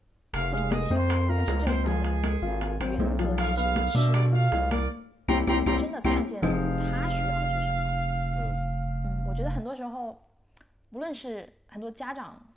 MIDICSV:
0, 0, Header, 1, 5, 480
1, 0, Start_track
1, 0, Key_signature, -4, "minor"
1, 0, Tempo, 380469
1, 429, Time_signature, 4, 2, 24, 8
1, 14889, End_track
2, 0, Start_track
2, 0, Title_t, "Trumpet section"
2, 0, Program_c, 0, 61
2, 432, Note_on_c, 0, 77, 101
2, 444, Note_off_c, 0, 77, 0
2, 444, Note_on_c, 0, 77, 85
2, 660, Note_off_c, 0, 77, 0
2, 665, Note_on_c, 0, 77, 95
2, 680, Note_off_c, 0, 77, 0
2, 680, Note_on_c, 0, 77, 70
2, 894, Note_on_c, 0, 75, 92
2, 898, Note_off_c, 0, 77, 0
2, 911, Note_on_c, 0, 87, 73
2, 1211, Note_on_c, 0, 72, 96
2, 1221, Note_off_c, 0, 75, 0
2, 1229, Note_off_c, 0, 87, 0
2, 1232, Note_on_c, 0, 84, 74
2, 1590, Note_off_c, 0, 72, 0
2, 1601, Note_off_c, 0, 84, 0
2, 1612, Note_on_c, 0, 70, 83
2, 1635, Note_on_c, 0, 82, 65
2, 2098, Note_on_c, 0, 72, 87
2, 2099, Note_off_c, 0, 70, 0
2, 2110, Note_off_c, 0, 82, 0
2, 2117, Note_on_c, 0, 84, 69
2, 2325, Note_off_c, 0, 72, 0
2, 2335, Note_off_c, 0, 84, 0
2, 2337, Note_on_c, 0, 68, 86
2, 2354, Note_on_c, 0, 80, 65
2, 2563, Note_off_c, 0, 68, 0
2, 2578, Note_on_c, 0, 68, 83
2, 2585, Note_off_c, 0, 80, 0
2, 2600, Note_on_c, 0, 80, 58
2, 3491, Note_off_c, 0, 68, 0
2, 3502, Note_off_c, 0, 80, 0
2, 4272, Note_on_c, 0, 77, 86
2, 4274, Note_off_c, 0, 77, 0
2, 4274, Note_on_c, 0, 77, 106
2, 4493, Note_off_c, 0, 77, 0
2, 4501, Note_on_c, 0, 77, 80
2, 4506, Note_off_c, 0, 77, 0
2, 4506, Note_on_c, 0, 77, 105
2, 4953, Note_off_c, 0, 77, 0
2, 4990, Note_on_c, 0, 76, 101
2, 4992, Note_on_c, 0, 88, 72
2, 5211, Note_off_c, 0, 76, 0
2, 5213, Note_off_c, 0, 88, 0
2, 5235, Note_on_c, 0, 74, 80
2, 5237, Note_on_c, 0, 86, 68
2, 5341, Note_off_c, 0, 74, 0
2, 5343, Note_off_c, 0, 86, 0
2, 5476, Note_on_c, 0, 77, 97
2, 5482, Note_off_c, 0, 77, 0
2, 5482, Note_on_c, 0, 77, 83
2, 5922, Note_off_c, 0, 77, 0
2, 5949, Note_on_c, 0, 74, 83
2, 5956, Note_on_c, 0, 86, 67
2, 6172, Note_off_c, 0, 74, 0
2, 6176, Note_off_c, 0, 86, 0
2, 6669, Note_on_c, 0, 84, 89
2, 6671, Note_on_c, 0, 79, 91
2, 6671, Note_on_c, 0, 82, 96
2, 6784, Note_off_c, 0, 84, 0
2, 6786, Note_off_c, 0, 79, 0
2, 6786, Note_off_c, 0, 82, 0
2, 6911, Note_on_c, 0, 84, 94
2, 6914, Note_on_c, 0, 82, 93
2, 6917, Note_on_c, 0, 79, 94
2, 7026, Note_off_c, 0, 84, 0
2, 7028, Note_off_c, 0, 82, 0
2, 7030, Note_off_c, 0, 79, 0
2, 7149, Note_on_c, 0, 84, 89
2, 7150, Note_on_c, 0, 82, 90
2, 7152, Note_on_c, 0, 79, 82
2, 7265, Note_off_c, 0, 82, 0
2, 7265, Note_off_c, 0, 84, 0
2, 7266, Note_off_c, 0, 79, 0
2, 7634, Note_on_c, 0, 79, 84
2, 7635, Note_on_c, 0, 84, 88
2, 7638, Note_on_c, 0, 82, 87
2, 7748, Note_off_c, 0, 79, 0
2, 7749, Note_off_c, 0, 84, 0
2, 7751, Note_off_c, 0, 82, 0
2, 8108, Note_on_c, 0, 77, 91
2, 12087, Note_off_c, 0, 77, 0
2, 14889, End_track
3, 0, Start_track
3, 0, Title_t, "Grand piano"
3, 0, Program_c, 1, 0
3, 670, Note_on_c, 1, 56, 67
3, 673, Note_on_c, 1, 68, 67
3, 1062, Note_off_c, 1, 56, 0
3, 1064, Note_off_c, 1, 68, 0
3, 1146, Note_on_c, 1, 60, 70
3, 1148, Note_on_c, 1, 72, 72
3, 1540, Note_off_c, 1, 60, 0
3, 1541, Note_off_c, 1, 72, 0
3, 1625, Note_on_c, 1, 65, 70
3, 1632, Note_on_c, 1, 77, 69
3, 2019, Note_off_c, 1, 65, 0
3, 2023, Note_off_c, 1, 77, 0
3, 2101, Note_on_c, 1, 60, 65
3, 2110, Note_on_c, 1, 72, 70
3, 2300, Note_off_c, 1, 60, 0
3, 2305, Note_off_c, 1, 72, 0
3, 2346, Note_on_c, 1, 53, 69
3, 2350, Note_on_c, 1, 65, 77
3, 2739, Note_off_c, 1, 53, 0
3, 2742, Note_off_c, 1, 65, 0
3, 2818, Note_on_c, 1, 56, 69
3, 2822, Note_on_c, 1, 68, 65
3, 3018, Note_off_c, 1, 56, 0
3, 3020, Note_off_c, 1, 68, 0
3, 3055, Note_on_c, 1, 65, 74
3, 3061, Note_on_c, 1, 77, 77
3, 3453, Note_off_c, 1, 65, 0
3, 3457, Note_off_c, 1, 77, 0
3, 3541, Note_on_c, 1, 60, 67
3, 3544, Note_on_c, 1, 72, 71
3, 3937, Note_off_c, 1, 60, 0
3, 3938, Note_off_c, 1, 72, 0
3, 4020, Note_on_c, 1, 53, 76
3, 4020, Note_on_c, 1, 65, 78
3, 4416, Note_off_c, 1, 53, 0
3, 4416, Note_off_c, 1, 65, 0
3, 4503, Note_on_c, 1, 59, 70
3, 4507, Note_on_c, 1, 71, 71
3, 4898, Note_off_c, 1, 59, 0
3, 4900, Note_off_c, 1, 71, 0
3, 4981, Note_on_c, 1, 62, 81
3, 4987, Note_on_c, 1, 74, 78
3, 5377, Note_off_c, 1, 62, 0
3, 5381, Note_off_c, 1, 74, 0
3, 5456, Note_on_c, 1, 65, 68
3, 5458, Note_on_c, 1, 77, 73
3, 5854, Note_off_c, 1, 65, 0
3, 5855, Note_off_c, 1, 77, 0
3, 5941, Note_on_c, 1, 58, 70
3, 5944, Note_on_c, 1, 70, 71
3, 6140, Note_off_c, 1, 58, 0
3, 6142, Note_off_c, 1, 70, 0
3, 6670, Note_on_c, 1, 60, 94
3, 6670, Note_on_c, 1, 64, 96
3, 6672, Note_on_c, 1, 67, 97
3, 6823, Note_off_c, 1, 60, 0
3, 6823, Note_off_c, 1, 64, 0
3, 6825, Note_off_c, 1, 67, 0
3, 6908, Note_on_c, 1, 64, 89
3, 6910, Note_on_c, 1, 60, 98
3, 6912, Note_on_c, 1, 67, 92
3, 7062, Note_off_c, 1, 64, 0
3, 7064, Note_off_c, 1, 60, 0
3, 7065, Note_off_c, 1, 67, 0
3, 7149, Note_on_c, 1, 60, 101
3, 7151, Note_on_c, 1, 64, 94
3, 7152, Note_on_c, 1, 67, 94
3, 7303, Note_off_c, 1, 60, 0
3, 7304, Note_off_c, 1, 64, 0
3, 7305, Note_off_c, 1, 67, 0
3, 7628, Note_on_c, 1, 60, 91
3, 7633, Note_on_c, 1, 64, 94
3, 7634, Note_on_c, 1, 67, 93
3, 7783, Note_off_c, 1, 60, 0
3, 7786, Note_off_c, 1, 64, 0
3, 7786, Note_off_c, 1, 67, 0
3, 8103, Note_on_c, 1, 60, 74
3, 8105, Note_on_c, 1, 63, 76
3, 8107, Note_on_c, 1, 53, 82
3, 8112, Note_on_c, 1, 65, 73
3, 8115, Note_on_c, 1, 68, 71
3, 8116, Note_on_c, 1, 72, 84
3, 12082, Note_off_c, 1, 60, 0
3, 12084, Note_off_c, 1, 63, 0
3, 12086, Note_off_c, 1, 53, 0
3, 12091, Note_off_c, 1, 65, 0
3, 12094, Note_off_c, 1, 68, 0
3, 12095, Note_off_c, 1, 72, 0
3, 14889, End_track
4, 0, Start_track
4, 0, Title_t, "FM bass"
4, 0, Program_c, 2, 39
4, 422, Note_on_c, 2, 29, 90
4, 1094, Note_off_c, 2, 29, 0
4, 1140, Note_on_c, 2, 41, 92
4, 1812, Note_off_c, 2, 41, 0
4, 1860, Note_on_c, 2, 37, 89
4, 2988, Note_off_c, 2, 37, 0
4, 3053, Note_on_c, 2, 32, 94
4, 3505, Note_off_c, 2, 32, 0
4, 3533, Note_on_c, 2, 32, 75
4, 3758, Note_off_c, 2, 32, 0
4, 3766, Note_on_c, 2, 35, 97
4, 4902, Note_off_c, 2, 35, 0
4, 4979, Note_on_c, 2, 47, 86
4, 5653, Note_off_c, 2, 47, 0
4, 5703, Note_on_c, 2, 36, 89
4, 6152, Note_off_c, 2, 36, 0
4, 6664, Note_on_c, 2, 36, 95
4, 6845, Note_off_c, 2, 36, 0
4, 6903, Note_on_c, 2, 36, 90
4, 7085, Note_off_c, 2, 36, 0
4, 7138, Note_on_c, 2, 36, 89
4, 7322, Note_off_c, 2, 36, 0
4, 7624, Note_on_c, 2, 36, 98
4, 7806, Note_off_c, 2, 36, 0
4, 8104, Note_on_c, 2, 29, 95
4, 12083, Note_off_c, 2, 29, 0
4, 14889, End_track
5, 0, Start_track
5, 0, Title_t, "Drums"
5, 424, Note_on_c, 9, 60, 65
5, 426, Note_on_c, 9, 65, 85
5, 430, Note_on_c, 9, 63, 32
5, 432, Note_on_c, 9, 75, 58
5, 550, Note_off_c, 9, 60, 0
5, 552, Note_off_c, 9, 65, 0
5, 556, Note_off_c, 9, 63, 0
5, 558, Note_off_c, 9, 75, 0
5, 667, Note_on_c, 9, 63, 32
5, 794, Note_off_c, 9, 63, 0
5, 903, Note_on_c, 9, 63, 91
5, 906, Note_on_c, 9, 65, 69
5, 906, Note_on_c, 9, 66, 56
5, 908, Note_on_c, 9, 60, 49
5, 1029, Note_off_c, 9, 63, 0
5, 1032, Note_off_c, 9, 65, 0
5, 1032, Note_off_c, 9, 66, 0
5, 1034, Note_off_c, 9, 60, 0
5, 1143, Note_on_c, 9, 63, 85
5, 1149, Note_on_c, 9, 60, 32
5, 1269, Note_off_c, 9, 63, 0
5, 1275, Note_off_c, 9, 60, 0
5, 1384, Note_on_c, 9, 75, 62
5, 1388, Note_on_c, 9, 60, 64
5, 1389, Note_on_c, 9, 65, 93
5, 1390, Note_on_c, 9, 63, 33
5, 1510, Note_off_c, 9, 75, 0
5, 1515, Note_off_c, 9, 60, 0
5, 1515, Note_off_c, 9, 65, 0
5, 1516, Note_off_c, 9, 63, 0
5, 1627, Note_on_c, 9, 63, 33
5, 1629, Note_on_c, 9, 60, 33
5, 1753, Note_off_c, 9, 63, 0
5, 1756, Note_off_c, 9, 60, 0
5, 1865, Note_on_c, 9, 63, 30
5, 1867, Note_on_c, 9, 65, 68
5, 1867, Note_on_c, 9, 66, 81
5, 1871, Note_on_c, 9, 60, 31
5, 1871, Note_on_c, 9, 61, 76
5, 1992, Note_off_c, 9, 63, 0
5, 1993, Note_off_c, 9, 65, 0
5, 1993, Note_off_c, 9, 66, 0
5, 1997, Note_off_c, 9, 60, 0
5, 1997, Note_off_c, 9, 61, 0
5, 2101, Note_on_c, 9, 63, 77
5, 2105, Note_on_c, 9, 65, 85
5, 2105, Note_on_c, 9, 75, 66
5, 2106, Note_on_c, 9, 60, 32
5, 2227, Note_off_c, 9, 63, 0
5, 2231, Note_off_c, 9, 65, 0
5, 2231, Note_off_c, 9, 75, 0
5, 2232, Note_off_c, 9, 60, 0
5, 2341, Note_on_c, 9, 63, 34
5, 2348, Note_on_c, 9, 60, 64
5, 2467, Note_off_c, 9, 63, 0
5, 2475, Note_off_c, 9, 60, 0
5, 2579, Note_on_c, 9, 65, 67
5, 2580, Note_on_c, 9, 63, 35
5, 2705, Note_off_c, 9, 65, 0
5, 2706, Note_off_c, 9, 63, 0
5, 2818, Note_on_c, 9, 75, 58
5, 2819, Note_on_c, 9, 63, 55
5, 2820, Note_on_c, 9, 60, 50
5, 2822, Note_on_c, 9, 65, 85
5, 2822, Note_on_c, 9, 66, 59
5, 2944, Note_off_c, 9, 75, 0
5, 2945, Note_off_c, 9, 63, 0
5, 2947, Note_off_c, 9, 60, 0
5, 2948, Note_off_c, 9, 65, 0
5, 2948, Note_off_c, 9, 66, 0
5, 3058, Note_on_c, 9, 60, 31
5, 3060, Note_on_c, 9, 63, 33
5, 3184, Note_off_c, 9, 60, 0
5, 3186, Note_off_c, 9, 63, 0
5, 3297, Note_on_c, 9, 65, 69
5, 3300, Note_on_c, 9, 60, 59
5, 3304, Note_on_c, 9, 63, 33
5, 3423, Note_off_c, 9, 65, 0
5, 3427, Note_off_c, 9, 60, 0
5, 3430, Note_off_c, 9, 63, 0
5, 3539, Note_on_c, 9, 75, 64
5, 3541, Note_on_c, 9, 60, 31
5, 3541, Note_on_c, 9, 65, 85
5, 3542, Note_on_c, 9, 63, 32
5, 3666, Note_off_c, 9, 75, 0
5, 3667, Note_off_c, 9, 60, 0
5, 3668, Note_off_c, 9, 63, 0
5, 3668, Note_off_c, 9, 65, 0
5, 3781, Note_on_c, 9, 60, 32
5, 3781, Note_on_c, 9, 61, 76
5, 3781, Note_on_c, 9, 63, 72
5, 3782, Note_on_c, 9, 66, 78
5, 3907, Note_off_c, 9, 60, 0
5, 3907, Note_off_c, 9, 61, 0
5, 3907, Note_off_c, 9, 63, 0
5, 3908, Note_off_c, 9, 66, 0
5, 4026, Note_on_c, 9, 60, 32
5, 4026, Note_on_c, 9, 65, 65
5, 4152, Note_off_c, 9, 60, 0
5, 4152, Note_off_c, 9, 65, 0
5, 4262, Note_on_c, 9, 75, 61
5, 4264, Note_on_c, 9, 63, 34
5, 4267, Note_on_c, 9, 65, 88
5, 4268, Note_on_c, 9, 60, 66
5, 4388, Note_off_c, 9, 75, 0
5, 4390, Note_off_c, 9, 63, 0
5, 4393, Note_off_c, 9, 65, 0
5, 4395, Note_off_c, 9, 60, 0
5, 4504, Note_on_c, 9, 63, 33
5, 4630, Note_off_c, 9, 63, 0
5, 4744, Note_on_c, 9, 63, 88
5, 4745, Note_on_c, 9, 65, 69
5, 4745, Note_on_c, 9, 66, 57
5, 4751, Note_on_c, 9, 60, 54
5, 4871, Note_off_c, 9, 63, 0
5, 4871, Note_off_c, 9, 65, 0
5, 4871, Note_off_c, 9, 66, 0
5, 4877, Note_off_c, 9, 60, 0
5, 4980, Note_on_c, 9, 63, 90
5, 4987, Note_on_c, 9, 60, 33
5, 5106, Note_off_c, 9, 63, 0
5, 5113, Note_off_c, 9, 60, 0
5, 5222, Note_on_c, 9, 65, 93
5, 5225, Note_on_c, 9, 75, 63
5, 5232, Note_on_c, 9, 60, 64
5, 5232, Note_on_c, 9, 63, 33
5, 5349, Note_off_c, 9, 65, 0
5, 5351, Note_off_c, 9, 75, 0
5, 5358, Note_off_c, 9, 60, 0
5, 5358, Note_off_c, 9, 63, 0
5, 5471, Note_on_c, 9, 60, 33
5, 5471, Note_on_c, 9, 63, 31
5, 5597, Note_off_c, 9, 60, 0
5, 5597, Note_off_c, 9, 63, 0
5, 5703, Note_on_c, 9, 65, 68
5, 5703, Note_on_c, 9, 66, 78
5, 5714, Note_on_c, 9, 63, 32
5, 5715, Note_on_c, 9, 60, 32
5, 5715, Note_on_c, 9, 61, 78
5, 5829, Note_off_c, 9, 65, 0
5, 5829, Note_off_c, 9, 66, 0
5, 5840, Note_off_c, 9, 63, 0
5, 5841, Note_off_c, 9, 60, 0
5, 5841, Note_off_c, 9, 61, 0
5, 5946, Note_on_c, 9, 65, 87
5, 5946, Note_on_c, 9, 75, 68
5, 5949, Note_on_c, 9, 63, 79
5, 5950, Note_on_c, 9, 60, 32
5, 6072, Note_off_c, 9, 65, 0
5, 6072, Note_off_c, 9, 75, 0
5, 6075, Note_off_c, 9, 63, 0
5, 6077, Note_off_c, 9, 60, 0
5, 6666, Note_on_c, 9, 61, 83
5, 6667, Note_on_c, 9, 63, 90
5, 6667, Note_on_c, 9, 75, 89
5, 6668, Note_on_c, 9, 65, 90
5, 6792, Note_off_c, 9, 61, 0
5, 6793, Note_off_c, 9, 63, 0
5, 6793, Note_off_c, 9, 75, 0
5, 6794, Note_off_c, 9, 65, 0
5, 6903, Note_on_c, 9, 61, 91
5, 6904, Note_on_c, 9, 63, 92
5, 6906, Note_on_c, 9, 75, 95
5, 6907, Note_on_c, 9, 65, 88
5, 7029, Note_off_c, 9, 61, 0
5, 7030, Note_off_c, 9, 63, 0
5, 7032, Note_off_c, 9, 75, 0
5, 7033, Note_off_c, 9, 65, 0
5, 7143, Note_on_c, 9, 61, 89
5, 7144, Note_on_c, 9, 63, 96
5, 7145, Note_on_c, 9, 75, 93
5, 7150, Note_on_c, 9, 65, 99
5, 7269, Note_off_c, 9, 61, 0
5, 7270, Note_off_c, 9, 63, 0
5, 7271, Note_off_c, 9, 75, 0
5, 7276, Note_off_c, 9, 65, 0
5, 7624, Note_on_c, 9, 61, 94
5, 7627, Note_on_c, 9, 75, 98
5, 7628, Note_on_c, 9, 63, 84
5, 7629, Note_on_c, 9, 65, 98
5, 7750, Note_off_c, 9, 61, 0
5, 7753, Note_off_c, 9, 75, 0
5, 7755, Note_off_c, 9, 63, 0
5, 7755, Note_off_c, 9, 65, 0
5, 8106, Note_on_c, 9, 64, 93
5, 8110, Note_on_c, 9, 61, 91
5, 8110, Note_on_c, 9, 66, 97
5, 8113, Note_on_c, 9, 75, 91
5, 8232, Note_off_c, 9, 64, 0
5, 8236, Note_off_c, 9, 61, 0
5, 8236, Note_off_c, 9, 66, 0
5, 8240, Note_off_c, 9, 75, 0
5, 14889, End_track
0, 0, End_of_file